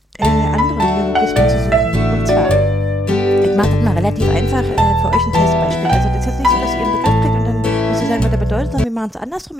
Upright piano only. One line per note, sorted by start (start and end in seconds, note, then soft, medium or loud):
0.22 0.58 A5 medium
0.58 0.80 B5 medium
0.80 0.88 A5 medium
1.15 1.37 F#5 medium
1.36 1.72 D5 medium
1.72 2.30 E5 medium
2.29 2.45 D5 medium
2.45 2.50 C#5 medium
2.51 4.17 D5 medium
4.78 5.14 A5 medium
5.13 5.35 B5 medium
5.35 5.88 A5 medium
5.85 5.91 F#5 medium
5.89 6.49 G5 medium
6.45 7.05 B5 loud
7.04 8.71 A5 medium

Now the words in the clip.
äh, andere Neologismen zu suchen. Und zwar, ich mache das mal relativ einfach äh, für euch ein Testbeispiel. Also das ist jetzt nicht so, dass ihr einen Begriff kriegt und dann müsst ihr sagen, was der bedeutet, sondern wir machen es andersrum.